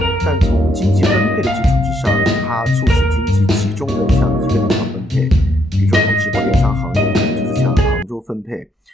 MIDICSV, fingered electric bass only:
0, 0, Header, 1, 2, 480
1, 0, Start_track
1, 0, Tempo, 612996
1, 329, Time_signature, 4, 2, 24, 8
1, 6284, End_track
2, 0, Start_track
2, 0, Title_t, "Fingered electric bass"
2, 0, Program_c, 0, 33
2, 167, Note_on_c, 0, 41, 76
2, 280, Note_off_c, 0, 41, 0
2, 324, Note_on_c, 0, 39, 95
2, 542, Note_off_c, 0, 39, 0
2, 649, Note_on_c, 0, 43, 80
2, 762, Note_off_c, 0, 43, 0
2, 810, Note_on_c, 0, 44, 91
2, 1026, Note_off_c, 0, 44, 0
2, 1128, Note_on_c, 0, 46, 86
2, 1241, Note_off_c, 0, 46, 0
2, 1283, Note_on_c, 0, 48, 78
2, 1501, Note_off_c, 0, 48, 0
2, 1615, Note_on_c, 0, 44, 87
2, 1726, Note_off_c, 0, 44, 0
2, 1773, Note_on_c, 0, 46, 77
2, 1988, Note_off_c, 0, 46, 0
2, 2081, Note_on_c, 0, 48, 80
2, 2196, Note_off_c, 0, 48, 0
2, 2243, Note_on_c, 0, 39, 98
2, 2462, Note_off_c, 0, 39, 0
2, 2565, Note_on_c, 0, 43, 85
2, 2679, Note_off_c, 0, 43, 0
2, 2734, Note_on_c, 0, 44, 93
2, 2949, Note_off_c, 0, 44, 0
2, 3040, Note_on_c, 0, 46, 86
2, 3156, Note_off_c, 0, 46, 0
2, 3202, Note_on_c, 0, 48, 85
2, 3421, Note_off_c, 0, 48, 0
2, 3526, Note_on_c, 0, 44, 86
2, 3640, Note_off_c, 0, 44, 0
2, 3686, Note_on_c, 0, 46, 86
2, 3903, Note_off_c, 0, 46, 0
2, 4007, Note_on_c, 0, 48, 80
2, 4120, Note_off_c, 0, 48, 0
2, 4164, Note_on_c, 0, 39, 105
2, 4382, Note_off_c, 0, 39, 0
2, 4483, Note_on_c, 0, 43, 80
2, 4598, Note_off_c, 0, 43, 0
2, 4639, Note_on_c, 0, 44, 92
2, 4859, Note_off_c, 0, 44, 0
2, 4960, Note_on_c, 0, 46, 85
2, 5075, Note_off_c, 0, 46, 0
2, 5117, Note_on_c, 0, 48, 84
2, 5337, Note_off_c, 0, 48, 0
2, 5432, Note_on_c, 0, 44, 82
2, 5550, Note_off_c, 0, 44, 0
2, 5610, Note_on_c, 0, 46, 83
2, 5826, Note_off_c, 0, 46, 0
2, 5924, Note_on_c, 0, 48, 80
2, 6038, Note_off_c, 0, 48, 0
2, 6083, Note_on_c, 0, 34, 97
2, 6284, Note_off_c, 0, 34, 0
2, 6284, End_track
0, 0, End_of_file